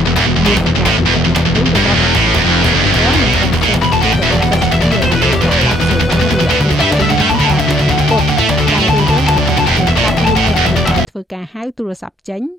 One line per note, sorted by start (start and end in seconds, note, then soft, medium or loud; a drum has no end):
0.06 0.15 E1 medium
0.06 0.15 E2 medium
0.16 0.25 E1 loud
0.16 0.24 E2 loud
0.16 cajon bass loud
0.26 0.36 E1 medium
0.26 0.35 E2 medium
0.36 0.45 E1 medium
0.36 0.46 E2 medium
0.36 cajon slap soft
0.45 0.55 A#1 loud
0.45 0.55 A#2 loud
0.45 cajon bass loud
0.55 0.66 E1 medium
0.55 0.65 E2 medium
0.55 cajon slap loud
0.66 0.76 E1 medium
0.66 0.74 E2 medium
0.75 0.85 E1 medium
0.75 0.86 E2 medium
0.75 cajon slap soft
0.85 0.95 A1 loud
0.85 0.95 A2 loud
0.85 cajon bass loud
0.96 1.06 E1 medium
0.96 1.04 E2 medium
0.96 cajon slap medium
1.05 1.16 E1 medium
1.05 1.14 E2 loud
1.15 1.26 E1 medium
1.15 1.24 E2 medium
1.15 cajon slap soft
1.25 1.36 E1 medium
1.25 1.34 E2 medium
1.35 1.46 E1 medium
1.35 1.44 E2 medium
1.35 cajon slap loud
1.46 1.56 E1 medium
1.46 1.55 E2 medium
1.55 1.65 E1 medium
1.55 1.65 E2 medium
1.55 cajon slap soft
1.66 1.74 E1 medium
1.66 1.75 E2 medium
1.75 1.84 G1 loud
1.75 1.85 G2 loud
1.75 cajon bass loud
1.85 1.95 F1 loud
1.85 1.95 F2 loud
1.95 2.14 E1 loud
1.95 2.14 E2 loud
1.95 cajon slap soft
2.14 2.33 A1 loud
2.14 2.34 A2 medium
2.14 cajon bass loud
2.34 2.44 E1 medium
2.34 2.43 E2 medium
2.34 cajon bass loud
2.44 2.63 F1 medium
2.44 2.63 F2 loud
2.55 cajon slap medium
2.64 2.73 E1 medium
2.64 2.73 E2 loud
2.64 cajon bass loud
2.74 2.83 F1 medium
2.74 2.83 F2 loud
2.74 cajon slap soft
2.83 2.93 G1 loud
2.83 2.92 G2 loud
2.92 3.13 E1 medium
2.92 3.12 E2 loud
2.92 cajon bass loud
3.13 3.22 F1 medium
3.13 3.23 F2 medium
3.13 cajon bass loud
3.23 3.33 B1 medium
3.23 3.33 B2 loud
3.33 3.43 E1 medium
3.33 3.42 E2 medium
3.33 cajon bass loud
3.43 3.53 E1 medium
3.43 3.51 E2 medium
3.43 cajon bass medium
3.52 3.62 E1 medium
3.52 3.63 E2 medium
3.52 cajon bass medium
3.62 3.72 A#1 medium
3.62 3.72 A#2 loud
3.62 cajon bass medium
3.72 3.82 E1 medium
3.72 3.80 E2 medium
3.72 cajon slap loud
3.81 3.92 E1 medium
3.81 3.91 E2 medium
3.81 3.92 B5 medium
3.81 cajon bass medium
3.92 4.02 E1 medium
3.92 4.02 E2 medium
3.92 4.02 A5 loud
3.92 cajon bass medium
4.01 4.12 A1 medium
4.01 4.12 A2 loud
4.01 4.12 F#5 medium
4.01 cajon bass medium
4.12 4.22 E1 medium
4.12 4.21 E2 medium
4.12 4.22 G5 medium
4.12 cajon bass medium
4.22 4.32 E1 medium
4.22 4.32 E2 medium
4.22 4.31 E5 medium
4.22 cajon bass medium
4.31 4.42 E1 medium
4.31 4.41 E2 medium
4.31 4.42 D5 medium
4.31 cajon bass medium
4.40 4.52 E1 medium
4.40 4.51 E2 medium
4.40 4.51 F#5 medium
4.40 cajon bass medium
4.52 4.61 E1 medium
4.52 4.60 E2 medium
4.52 4.62 G5 medium
4.52 cajon slap loud
4.61 4.71 E1 medium
4.61 4.71 E2 medium
4.61 4.72 F#5 medium
4.61 cajon bass medium
4.71 4.81 E1 medium
4.71 4.80 E2 medium
4.71 4.81 E5 medium
4.71 cajon bass medium
4.81 4.91 E1 medium
4.81 4.90 E2 medium
4.81 4.91 D5 medium
4.81 cajon bass medium
4.91 5.01 E1 medium
4.91 5.01 E2 medium
4.91 5.02 E5 medium
4.91 cajon bass medium
5.02 5.11 E1 medium
5.02 5.11 E2 medium
5.02 5.11 C5 medium
5.02 cajon bass medium
5.12 5.21 E1 medium
5.12 5.22 E2 medium
5.12 5.21 B4 medium
5.12 cajon bass medium
5.21 5.31 C2 medium
5.21 5.32 C3 loud
5.21 5.32 A4 medium
5.21 cajon bass medium
5.32 5.41 E1 medium
5.32 5.42 E2 medium
5.32 5.42 G4 medium
5.32 cajon slap loud
5.41 5.51 E1 medium
5.41 5.51 E2 medium
5.41 5.49 B4 medium
5.41 cajon bass medium
5.49 5.61 E1 medium
5.49 5.61 E2 medium
5.49 5.61 D5 medium
5.49 cajon bass medium
5.61 5.71 B1 medium
5.61 5.71 B2 medium
5.61 6.60 B4 medium
5.61 cajon bass medium
5.71 5.80 E1 medium
5.71 5.79 E2 medium
5.71 cajon bass medium
5.80 5.90 E1 medium
5.80 5.87 E2 medium
5.80 cajon bass medium
5.89 6.00 E1 medium
5.89 5.98 E2 medium
5.89 cajon bass medium
5.99 6.10 E1 medium
5.99 6.09 E2 medium
5.99 cajon bass medium
6.10 6.20 E1 medium
6.10 6.18 E2 medium
6.10 cajon slap loud
6.19 6.30 E1 medium
6.19 6.28 E2 medium
6.19 cajon bass medium
6.29 6.40 E1 medium
6.29 6.38 E2 medium
6.29 cajon bass medium
6.39 6.50 E1 medium
6.39 6.50 E2 medium
6.39 cajon bass medium
6.49 6.60 D2 medium
6.49 6.57 D3 loud
6.49 cajon bass medium
6.58 6.70 D2 medium
6.58 6.68 D3 medium
6.58 cajon bass medium
6.69 6.80 D2 medium
6.69 6.80 D3 medium
6.69 cajon bass medium
6.79 6.90 G2 medium
6.79 6.89 G3 loud
6.79 6.90 E5 medium
6.79 cajon bass medium
6.90 6.99 D2 medium
6.90 6.98 D3 medium
6.90 7.02 D5 medium
6.90 cajon slap loud
6.99 7.09 D2 medium
6.99 7.08 D3 medium
6.99 7.11 E5 medium
6.99 cajon bass medium
7.09 7.19 D2 medium
7.09 7.20 D3 medium
7.09 7.21 F#5 loud
7.09 cajon bass medium
7.18 7.29 G2 medium
7.18 7.28 G3 loud
7.18 7.30 G5 medium
7.18 cajon bass medium
7.28 7.39 D2 medium
7.28 7.38 D3 medium
7.28 7.35 A5 medium
7.28 cajon bass medium
7.35 7.47 D3 medium
7.35 7.42 B5 loud
7.40 7.49 D2 medium
7.40 cajon bass medium
7.45 7.57 D3 medium
7.45 7.51 A5 medium
7.49 7.59 D2 medium
7.49 7.60 G5 medium
7.49 cajon bass medium
7.59 7.67 D2 medium
7.59 7.67 D3 medium
7.59 7.72 E5 medium
7.59 cajon bass medium
7.67 7.78 D2 medium
7.67 7.77 D3 medium
7.67 cajon slap loud
7.72 7.80 D5 medium
7.78 7.88 D2 medium
7.78 7.88 D3 medium
7.78 7.90 E5 medium
7.78 cajon bass medium
7.89 7.98 D2 medium
7.89 7.97 D3 medium
7.89 8.00 F#5 loud
7.89 cajon bass medium
7.98 8.08 D2 medium
7.98 8.07 D3 medium
7.98 8.10 G5 medium
7.98 cajon bass medium
8.08 8.18 D2 medium
8.08 8.16 D3 medium
8.08 8.20 A5 medium
8.08 cajon bass medium
8.18 8.28 D2 medium
8.18 8.27 D3 medium
8.18 8.29 G5 medium
8.18 cajon bass medium
8.28 8.38 D2 medium
8.28 8.38 D3 medium
8.28 8.39 F#5 loud
8.28 cajon bass medium
8.38 8.48 A2 loud
8.38 8.48 A3 loud
8.38 8.48 E5 medium
8.38 cajon bass medium
8.48 8.57 D2 medium
8.48 8.57 D3 medium
8.48 8.59 D5 medium
8.48 cajon slap loud
8.57 8.68 D2 medium
8.57 8.66 D3 medium
8.57 8.64 A4 medium
8.57 cajon bass medium
8.67 8.77 D2 medium
8.67 8.77 D3 medium
8.67 cajon bass medium
8.77 8.87 A2 medium
8.77 8.87 A3 loud
8.77 cajon bass medium
8.87 8.97 D2 medium
8.87 8.95 D3 medium
8.87 8.98 A5 medium
8.87 cajon bass medium
8.96 9.07 D2 medium
8.96 9.06 D3 medium
8.96 9.09 B5 loud
8.96 cajon bass medium
9.07 9.17 D2 medium
9.07 9.15 D3 medium
9.07 9.18 A5 loud
9.07 cajon bass medium
9.16 9.27 D2 medium
9.16 9.25 D3 medium
9.16 9.27 G5 medium
9.16 cajon bass medium
9.27 9.37 D2 medium
9.27 9.36 D3 medium
9.27 9.37 A5 loud
9.27 cajon slap loud
9.37 9.47 D2 medium
9.37 9.45 D3 medium
9.37 9.48 D5 medium
9.37 cajon bass medium
9.46 9.57 D2 medium
9.46 9.55 D3 medium
9.46 9.58 F#5 loud
9.46 cajon bass medium
9.57 9.66 D2 medium
9.57 9.67 D3 medium
9.57 9.67 A5 loud
9.57 cajon bass medium
9.66 9.76 E1 medium
9.66 9.76 E2 loud
9.66 9.79 G5 medium
9.66 cajon bass medium
9.77 9.86 E1 medium
9.77 9.86 E2 medium
9.77 9.88 F#5 medium
9.77 cajon bass medium
9.87 9.96 E1 medium
9.87 9.97 E2 medium
9.87 9.96 E5 medium
9.87 cajon bass medium
9.96 10.06 A#1 medium
9.96 10.06 A#2 loud
9.96 10.07 D5 medium
9.96 cajon bass medium
10.05 10.16 E1 medium
10.05 10.16 E2 medium
10.05 10.17 E5 medium
10.05 cajon slap loud
10.17 10.26 E1 medium
10.17 10.26 E2 medium
10.17 10.25 G5 medium
10.17 cajon bass medium
10.25 10.36 E1 medium
10.25 10.37 E2 medium
10.25 10.36 A5 loud
10.25 cajon bass medium
10.36 10.46 A1 medium
10.36 10.46 A2 medium
10.36 10.45 F#5 medium
10.36 cajon bass medium
10.45 10.56 E1 medium
10.45 10.55 E2 medium
10.45 10.54 G5 loud
10.45 cajon bass medium
10.54 10.66 E1 medium
10.54 10.66 E2 loud
10.54 10.65 F#5 medium
10.54 cajon bass medium
10.65 10.75 E1 medium
10.65 10.75 E2 medium
10.65 10.75 E5 medium
10.65 cajon bass medium
10.75 10.85 E1 medium
10.75 10.85 E2 medium
10.75 10.85 D5 medium
10.75 cajon bass medium
10.85 10.95 E1 medium
10.85 10.93 E2 medium
10.85 10.92 E5 medium
10.85 cajon slap loud
10.91 11.05 E2 medium
10.91 11.00 F#5 medium
10.96 11.05 E1 medium
10.96 11.05 E5 medium
10.96 cajon bass medium